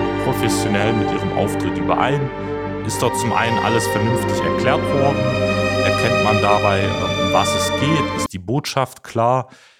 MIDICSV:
0, 0, Header, 1, 6, 480
1, 0, Start_track
1, 0, Key_signature, -2, "minor"
1, 0, Tempo, 961538
1, 958, Tempo, 991736
1, 1436, Time_signature, 4, 2, 24, 8
1, 1918, Tempo, 970874
1, 3358, Tempo, 1013514
1, 4043, End_track
2, 0, Start_track
2, 0, Title_t, "Violin section"
2, 0, Program_c, 0, 48
2, 0, Note_on_c, 0, 79, 92
2, 957, Note_off_c, 0, 79, 0
2, 1437, Note_on_c, 0, 82, 108
2, 2140, Note_off_c, 0, 82, 0
2, 2167, Note_on_c, 0, 84, 80
2, 2399, Note_on_c, 0, 87, 109
2, 2402, Note_off_c, 0, 84, 0
2, 3359, Note_off_c, 0, 87, 0
2, 3364, Note_on_c, 0, 86, 111
2, 3836, Note_off_c, 0, 86, 0
2, 3838, Note_on_c, 0, 84, 109
2, 4043, Note_off_c, 0, 84, 0
2, 4043, End_track
3, 0, Start_track
3, 0, Title_t, "Violin section"
3, 0, Program_c, 1, 48
3, 0, Note_on_c, 1, 67, 72
3, 957, Note_off_c, 1, 67, 0
3, 1438, Note_on_c, 1, 70, 83
3, 2141, Note_off_c, 1, 70, 0
3, 2163, Note_on_c, 1, 72, 75
3, 2400, Note_off_c, 1, 72, 0
3, 2400, Note_on_c, 1, 75, 101
3, 3360, Note_off_c, 1, 75, 0
3, 3362, Note_on_c, 1, 74, 81
3, 3835, Note_off_c, 1, 74, 0
3, 3836, Note_on_c, 1, 72, 89
3, 4043, Note_off_c, 1, 72, 0
3, 4043, End_track
4, 0, Start_track
4, 0, Title_t, "Cello section"
4, 0, Program_c, 2, 48
4, 1, Note_on_c, 2, 67, 66
4, 238, Note_off_c, 2, 67, 0
4, 239, Note_on_c, 2, 65, 67
4, 478, Note_off_c, 2, 65, 0
4, 479, Note_on_c, 2, 67, 70
4, 718, Note_off_c, 2, 67, 0
4, 721, Note_on_c, 2, 70, 68
4, 959, Note_off_c, 2, 70, 0
4, 961, Note_on_c, 2, 69, 67
4, 1437, Note_off_c, 2, 69, 0
4, 1439, Note_on_c, 2, 67, 74
4, 1910, Note_off_c, 2, 67, 0
4, 1924, Note_on_c, 2, 65, 69
4, 2400, Note_off_c, 2, 65, 0
4, 2401, Note_on_c, 2, 63, 67
4, 2639, Note_off_c, 2, 63, 0
4, 2640, Note_on_c, 2, 67, 78
4, 3360, Note_off_c, 2, 67, 0
4, 3361, Note_on_c, 2, 69, 77
4, 3592, Note_off_c, 2, 69, 0
4, 3595, Note_on_c, 2, 70, 66
4, 3830, Note_off_c, 2, 70, 0
4, 3837, Note_on_c, 2, 69, 73
4, 4043, Note_off_c, 2, 69, 0
4, 4043, End_track
5, 0, Start_track
5, 0, Title_t, "Viola section"
5, 0, Program_c, 3, 48
5, 0, Note_on_c, 3, 62, 67
5, 2, Note_on_c, 3, 50, 60
5, 117, Note_on_c, 3, 55, 61
5, 119, Note_off_c, 3, 50, 0
5, 236, Note_off_c, 3, 55, 0
5, 238, Note_on_c, 3, 50, 60
5, 357, Note_off_c, 3, 50, 0
5, 360, Note_on_c, 3, 55, 56
5, 477, Note_on_c, 3, 50, 63
5, 479, Note_off_c, 3, 55, 0
5, 589, Note_off_c, 3, 50, 0
5, 596, Note_on_c, 3, 55, 58
5, 716, Note_off_c, 3, 55, 0
5, 719, Note_on_c, 3, 50, 63
5, 838, Note_off_c, 3, 50, 0
5, 842, Note_on_c, 3, 55, 59
5, 960, Note_off_c, 3, 55, 0
5, 963, Note_on_c, 3, 50, 61
5, 1078, Note_off_c, 3, 50, 0
5, 1083, Note_on_c, 3, 55, 60
5, 1199, Note_off_c, 3, 55, 0
5, 1204, Note_on_c, 3, 50, 63
5, 1320, Note_off_c, 3, 50, 0
5, 1320, Note_on_c, 3, 55, 58
5, 1414, Note_off_c, 3, 62, 0
5, 1433, Note_off_c, 3, 55, 0
5, 1439, Note_on_c, 3, 55, 73
5, 1439, Note_on_c, 3, 60, 73
5, 3341, Note_off_c, 3, 55, 0
5, 3341, Note_off_c, 3, 60, 0
5, 3357, Note_on_c, 3, 57, 71
5, 3359, Note_on_c, 3, 62, 76
5, 4043, Note_off_c, 3, 57, 0
5, 4043, Note_off_c, 3, 62, 0
5, 4043, End_track
6, 0, Start_track
6, 0, Title_t, "Double bass section"
6, 0, Program_c, 4, 48
6, 0, Note_on_c, 4, 31, 73
6, 1417, Note_off_c, 4, 31, 0
6, 1440, Note_on_c, 4, 31, 76
6, 3341, Note_off_c, 4, 31, 0
6, 3363, Note_on_c, 4, 30, 76
6, 4043, Note_off_c, 4, 30, 0
6, 4043, End_track
0, 0, End_of_file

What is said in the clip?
professionell mit ihrem Auftritt überein? Ist dort zum einen alles vernünftig erklärt worden? Erkennt man dabei, ähm, um was es geht? Ist die Botschaft klar?